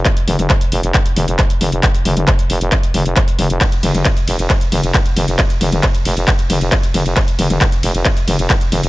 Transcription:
0.05 kick loud
0.05 clap loud
0.05 closed hi-hat loud
0.17 closed hi-hat medium
0.28 0.37 F1 loud
0.28 open hi-hat loud
0.28 mid tom medium
0.39 0.48 F1 medium
0.39 closed hi-hat medium
0.39 mid tom medium
0.50 kick loud
0.50 clap loud
0.50 closed hi-hat medium
0.61 closed hi-hat medium
0.72 0.81 F1 loud
0.72 open hi-hat loud
0.83 0.92 F1 medium
0.83 closed hi-hat medium
0.94 kick loud
0.94 clap loud
0.94 closed hi-hat loud
1.06 closed hi-hat medium
1.16 1.26 F1 loud
1.16 open hi-hat loud
1.16 mid tom medium
1.28 1.37 F1 medium
1.28 closed hi-hat medium
1.39 kick loud
1.39 clap loud
1.39 closed hi-hat loud
1.50 closed hi-hat medium
1.61 1.70 F1 medium
1.61 open hi-hat loud
1.61 mid tom loud
1.72 1.81 F1 medium
1.72 closed hi-hat medium
1.83 kick loud
1.83 clap loud
1.83 closed hi-hat medium
1.95 closed hi-hat medium
2.05 2.15 F1 loud
2.05 open hi-hat loud
2.05 mid tom medium
2.17 2.25 F1 medium
2.17 closed hi-hat medium
2.17 mid tom loud
2.28 kick loud
2.28 clap loud
2.28 closed hi-hat medium
2.39 closed hi-hat medium
2.50 2.59 F1 medium
2.50 open hi-hat loud
2.61 2.70 F1 medium
2.61 closed hi-hat medium
2.72 kick loud
2.72 clap loud
2.72 closed hi-hat loud
2.83 closed hi-hat medium
2.94 3.03 F1 loud
2.94 open hi-hat loud
2.94 mid tom medium
3.06 3.14 F1 medium
3.06 closed hi-hat soft
3.16 kick loud
3.16 clap loud
3.16 closed hi-hat medium
3.28 closed hi-hat medium
3.39 3.48 F1 loud
3.39 open hi-hat loud
3.39 mid tom loud
3.50 3.59 F1 medium
3.50 closed hi-hat medium
3.61 kick loud
3.61 clap loud
3.61 closed hi-hat medium
3.61 ride medium
3.72 closed hi-hat medium
3.83 3.92 F1 loud
3.83 open hi-hat loud
3.83 mid tom loud
3.83 ride medium
3.94 4.03 F1 medium
3.94 closed hi-hat soft
3.94 mid tom medium
4.05 kick loud
4.05 clap loud
4.05 closed hi-hat medium
4.05 ride medium
4.17 closed hi-hat medium
4.28 4.37 F1 medium
4.28 open hi-hat loud
4.28 ride medium
4.39 4.48 F1 medium
4.39 closed hi-hat medium
4.50 kick loud
4.50 clap loud
4.50 closed hi-hat medium
4.50 ride medium
4.61 closed hi-hat soft
4.72 4.81 F1 loud
4.72 open hi-hat loud
4.72 mid tom medium
4.72 ride medium
4.83 4.92 F1 medium
4.83 closed hi-hat soft
4.94 kick loud
4.94 clap loud
4.94 closed hi-hat medium
4.94 ride medium
5.06 closed hi-hat medium
5.16 5.26 F1 loud
5.16 open hi-hat loud
5.16 mid tom loud
5.16 ride medium
5.28 5.37 F1 medium
5.28 closed hi-hat medium
5.39 kick loud
5.39 clap loud
5.39 closed hi-hat medium
5.39 ride medium
5.50 closed hi-hat medium
5.61 5.70 F1 loud
5.61 open hi-hat loud
5.61 mid tom medium
5.61 ride medium
5.72 5.81 F1 medium
5.72 closed hi-hat medium
5.72 mid tom loud
5.83 kick loud
5.83 clap loud
5.83 closed hi-hat medium
5.83 ride medium
5.95 closed hi-hat medium
6.05 6.14 F1 medium
6.05 open hi-hat loud
6.05 ride medium
6.17 6.25 F1 medium
6.17 closed hi-hat medium
6.28 kick loud
6.28 clap loud
6.28 closed hi-hat medium
6.28 ride medium
6.39 closed hi-hat soft
6.50 6.59 F1 medium
6.50 open hi-hat loud
6.50 mid tom medium
6.50 ride medium
6.61 6.70 F1 medium
6.61 closed hi-hat soft
6.72 kick loud
6.72 clap loud
6.72 closed hi-hat medium
6.72 ride medium
6.83 closed hi-hat medium
6.94 7.03 F1 medium
6.94 open hi-hat loud
6.94 mid tom loud
6.94 ride medium
7.06 7.14 F1 medium
7.06 closed hi-hat medium
7.16 kick loud
7.16 clap loud
7.16 closed hi-hat medium
7.16 ride medium
7.28 closed hi-hat medium
7.39 7.48 F1 medium
7.39 open hi-hat loud
7.39 mid tom loud
7.39 ride medium
7.50 7.59 F1 medium
7.50 closed hi-hat medium
7.50 mid tom medium
7.61 kick loud
7.61 clap loud
7.61 closed hi-hat medium
7.61 ride medium
7.72 closed hi-hat medium
7.83 7.92 F1 medium
7.83 open hi-hat loud
7.83 ride medium
7.95 8.03 F1 medium
7.95 closed hi-hat medium
8.05 kick loud
8.05 clap loud
8.05 closed hi-hat medium
8.05 ride medium
8.17 closed hi-hat medium
8.28 8.37 F1 loud
8.28 open hi-hat loud
8.28 mid tom medium
8.28 ride medium
8.39 8.48 F1 medium
8.39 closed hi-hat medium
8.50 kick loud
8.50 clap loud
8.50 closed hi-hat medium
8.50 ride medium
8.61 closed hi-hat medium
8.72 8.81 F1 loud
8.72 open hi-hat loud
8.72 mid tom loud
8.72 ride medium
8.83 8.88 F1 medium
8.83 closed hi-hat medium

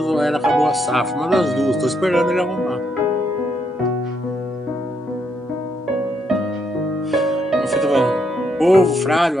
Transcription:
0.00 1.29 B2 soft
0.00 0.13 B3 soft
0.00 0.37 D#4 soft
0.00 0.45 D#5 medium
0.13 0.77 B3 soft
0.44 0.52 G#5 soft
0.49 1.16 B4 soft
0.49 0.91 F#5 medium
0.91 1.32 D#4 soft
1.32 3.76 G#2 soft
1.32 2.13 D#5 medium
1.74 2.38 D#3 soft
2.13 2.79 D#4 soft
2.13 2.95 B4 medium
2.57 3.22 B3 soft
2.97 3.64 D#4 soft
2.97 3.80 G#4 medium
3.38 3.80 B3 soft
3.79 6.26 B2 soft
3.79 5.89 F#4 soft
4.24 4.89 B3 soft
4.67 5.32 D#4 soft
5.07 5.73 B3 soft
5.49 6.15 D#4 soft
5.88 6.31 B3 soft
5.88 6.30 C#5 soft
6.30 8.69 G#2 soft
6.30 7.11 D#5 soft
6.75 7.37 D#3 soft
7.13 7.77 D#4 soft
7.13 7.53 C#5 medium
7.53 8.17 B3 soft
7.53 7.72 D#5 medium
7.73 7.92 C#5 medium
7.95 8.58 D#4 soft
7.95 8.74 B4 medium
8.37 8.75 B3 soft
8.74 9.17 B2 soft
8.74 9.17 G#4 medium

